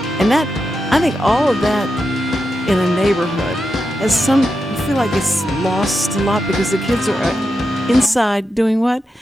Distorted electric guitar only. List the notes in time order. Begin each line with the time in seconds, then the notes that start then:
Already playing: G2 D3 G3
1.27 C3 G3 C4
2.66 D#3 A#3 D#4
4.06 G2 D3 G3
5.47 G2 D3 G3
6.87 C3 G3 C4